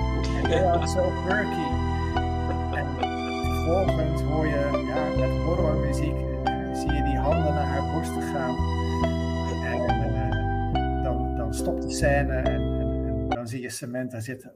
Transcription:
Already playing: analog synth pad A3 C4 E4, tine electric piano C4 E4 A4 E5, clean electric guitar A5, violin section C6
0.00 fingered electric bass B1
0.43 fingered electric bass E1, tine electric piano E3 B3 E4 G4 E5, analog synth pad E3 B3 G4, clean electric guitar G5, violin section B5
1.29 tine electric piano B3 E4 G4 G5, clean electric guitar G5
1.72 fingered electric bass E1
2.15 fingered electric bass E1, tine electric piano B3 E4 G4 E5, clean electric guitar F#5
3.01 tine electric piano B3 E4 G4 E5, clean electric guitar F#5, violin section D6
3.44 fingered electric bass E1
3.86 fingered electric bass C2, tine electric piano C3 C4 E4 G4 E5, analog synth pad G3 C4 E4, clean electric guitar E5, violin section C6
4.72 tine electric piano C4 E4 G4 E5, clean electric guitar D5
4.96 clean electric guitar C5
5.16 fingered electric bass C2, clean electric guitar C5
5.58 fingered electric bass C2, tine electric piano C4 E4 G4 D5
6.45 tine electric piano C4 E4 G4 D5, clean electric guitar G5
6.52 tine electric piano E5
6.87 fingered electric bass B1, clean electric guitar G5
7.23 violin section A#5
7.30 fingered electric bass E2, tine electric piano E3 B3 E4 F#4 E5, analog synth pad E3 B3 G4, clean electric guitar F#5, violin section B5
7.37 tine electric piano G4
8.08 violin section C6
8.16 tine electric piano B3 E4 G4 F#5, violin section B5
8.59 fingered electric bass E2
9.01 fingered electric bass E2, tine electric piano B3 E4 G4 E5, clean electric guitar E5
9.87 fingered electric bass B1, tine electric piano B3 E4 G4 G5, clean electric guitar G5
10.30 fingered electric bass G1, clean electric guitar G5
10.73 fingered electric bass C2, tine electric piano C3 C4 E4 G4 E5, clean electric guitar F#5
11.59 tine electric piano C4 E4 G4 C5
12.02 fingered electric bass C2
12.44 fingered electric bass C2, tine electric piano C4 E4 G4 A4, clean electric guitar E5
13.30 tine electric piano C4 E4 G4 D5, clean electric guitar F#5

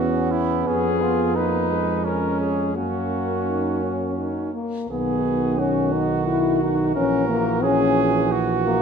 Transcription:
Already playing: bass trombone E2, trombone B3, trumpet F#4
0.00 french horn C#4
0.32 trumpet E4
0.67 bass trombone F2, french horn B3, trumpet C#4 G#4
1.02 trumpet F4
1.35 french horn A#3, trumpet D#4 B4
1.70 french horn G#3
2.04 trumpet C#4 A#4, trombone C#4
2.40 trumpet G#4
2.76 bass trombone F#2, trombone A#3, french horn A#3, trumpet C#4 F#4
3.47 french horn D#4
3.82 french horn C#4
4.18 french horn D#4
4.54 french horn A#3
4.89 bass trombone B1, trombone D#3, french horn B3, trumpet F#4 G#4
5.58 french horn C#4, trumpet F#4
5.92 french horn D#4
6.27 french horn E4
6.61 french horn D#4
6.95 bass trombone A#1, trombone E3, french horn C#4, trumpet A#4
7.29 french horn A#3
7.63 french horn C#4, trumpet G#4
8.32 trumpet F#4
8.65 french horn A#3

